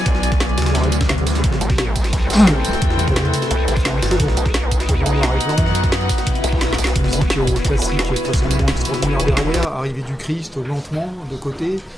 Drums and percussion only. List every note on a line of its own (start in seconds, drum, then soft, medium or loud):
0.06 kick loud
0.06 closed hi-hat medium
0.15 snare soft
0.23 closed hi-hat medium
0.23 tambourine medium
0.32 kick loud
0.32 snare soft
0.32 closed hi-hat soft
0.40 snare loud
0.40 closed hi-hat medium
0.49 closed hi-hat soft
0.58 snare medium
0.58 closed hi-hat medium
0.58 open hi-hat medium
0.58 tambourine medium
0.62 snare medium
0.62 closed hi-hat medium
0.66 snare loud
0.66 closed hi-hat soft
0.66 closed hi-hat medium
0.66 tambourine soft
0.75 snare loud
0.75 closed hi-hat medium
0.83 closed hi-hat soft
0.92 closed hi-hat medium
0.92 tambourine medium
1.01 kick loud
1.01 snare loud
1.01 closed hi-hat medium
1.09 snare loud
1.09 closed hi-hat medium
1.09 closed hi-hat soft
1.18 closed hi-hat medium
1.27 closed hi-hat medium
1.27 open hi-hat medium
1.27 tambourine medium
1.35 snare medium
1.35 tambourine soft
1.44 kick loud
1.44 closed hi-hat medium
1.53 snare medium
1.61 closed hi-hat medium
1.61 tambourine medium
1.70 kick loud
1.70 snare soft
1.70 closed hi-hat soft
1.78 snare loud
1.78 closed hi-hat medium
1.96 kick medium
1.96 closed hi-hat medium
1.96 tambourine medium
2.04 snare medium
2.04 closed hi-hat soft
2.04 tambourine soft
2.13 kick loud
2.13 closed hi-hat medium
2.30 closed hi-hat medium
2.30 tambourine medium
2.47 snare loud
2.47 closed hi-hat medium
2.65 closed hi-hat medium
2.65 tambourine medium
2.73 snare medium
2.73 tambourine soft
2.82 kick loud
2.82 closed hi-hat medium
2.90 snare soft
2.99 closed hi-hat medium
2.99 tambourine medium
3.08 kick loud
3.08 snare soft
3.08 closed hi-hat soft
3.16 snare loud
3.16 closed hi-hat medium
3.25 closed hi-hat soft
3.34 closed hi-hat medium
3.34 open hi-hat medium
3.34 tambourine medium
3.42 snare soft
3.42 closed hi-hat soft
3.42 tambourine soft
3.51 closed hi-hat medium
3.68 closed hi-hat medium
3.68 tambourine medium
3.77 kick loud
3.85 snare loud
3.85 closed hi-hat medium
4.02 snare loud
4.02 closed hi-hat medium
4.02 tambourine medium
4.11 snare loud
4.11 closed hi-hat medium
4.11 tambourine soft
4.20 kick loud
4.20 closed hi-hat medium
4.28 snare medium
4.37 closed hi-hat medium
4.37 tambourine medium
4.46 kick loud
4.46 snare soft
4.46 closed hi-hat soft
4.54 snare loud
4.54 closed hi-hat medium
4.71 kick medium
4.71 closed hi-hat medium
4.71 tambourine medium
4.80 snare medium
4.80 closed hi-hat soft
4.80 tambourine soft
4.89 kick loud
4.89 closed hi-hat loud
4.89 closed hi-hat medium
5.06 closed hi-hat medium
5.06 tambourine medium
5.23 snare loud
5.23 closed hi-hat medium
5.41 closed hi-hat medium
5.41 tambourine medium
5.49 snare medium
5.49 tambourine soft
5.58 kick loud
5.58 closed hi-hat medium
5.66 snare soft
5.75 closed hi-hat medium
5.75 tambourine medium
5.84 kick loud
5.84 snare soft
5.84 closed hi-hat soft
5.84 tambourine soft
5.92 snare loud
5.92 closed hi-hat loud
5.92 closed hi-hat medium
6.01 closed hi-hat soft
6.09 kick medium
6.09 closed hi-hat medium
6.09 open hi-hat medium
6.09 tambourine medium
6.18 snare soft
6.18 closed hi-hat soft
6.18 tambourine soft
6.27 kick medium
6.27 closed hi-hat medium
6.27 closed hi-hat loud
6.35 closed hi-hat soft
6.44 closed hi-hat medium
6.44 tambourine medium
6.53 kick loud
6.61 snare loud
6.61 snare medium
6.61 closed hi-hat medium
6.61 closed hi-hat loud
6.73 snare medium
6.78 closed hi-hat medium
6.78 open hi-hat medium
6.78 tambourine medium
6.84 snare loud
6.87 snare loud
6.87 closed hi-hat medium
6.87 tambourine soft
6.96 kick loud
6.96 closed hi-hat loud
6.96 closed hi-hat medium
7.04 snare medium
7.13 closed hi-hat medium
7.13 tambourine medium
7.21 kick loud
7.21 snare soft
7.21 closed hi-hat soft
7.30 snare loud
7.30 closed hi-hat loud
7.30 closed hi-hat medium
7.47 kick medium
7.47 closed hi-hat medium
7.47 tambourine medium
7.56 snare medium
7.56 closed hi-hat soft
7.56 tambourine soft
7.65 kick loud
7.65 closed hi-hat loud
7.65 closed hi-hat medium
7.82 closed hi-hat medium
7.82 tambourine medium
7.99 snare loud
7.99 closed hi-hat loud
7.99 closed hi-hat medium
8.16 closed hi-hat medium
8.16 tambourine medium
8.25 snare medium
8.25 tambourine soft
8.33 kick loud
8.33 closed hi-hat loud
8.33 closed hi-hat medium
8.42 snare soft
8.51 closed hi-hat medium
8.51 tambourine medium
8.59 kick loud
8.59 snare soft
8.59 closed hi-hat soft
8.68 snare loud
8.68 closed hi-hat medium
8.68 closed hi-hat loud
8.76 closed hi-hat soft
8.85 closed hi-hat medium
8.85 open hi-hat medium
8.85 tambourine medium
8.94 snare soft
8.94 closed hi-hat soft
8.94 tambourine soft
9.02 closed hi-hat medium
9.02 closed hi-hat loud
9.20 closed hi-hat medium
9.20 tambourine medium
9.28 kick loud
9.37 snare loud
9.37 closed hi-hat medium
9.37 closed hi-hat loud
9.54 snare loud
9.54 closed hi-hat medium
9.54 tambourine medium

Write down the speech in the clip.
noir et- enfin bon, ceux qui ont vu euh, les Pasolini vont penser la même chose. Donc, vous avez en noir et blanc, musique euh, classique, vraisemblablement extraordinaire derrière, arrivée du Christ euh, lentement de côté,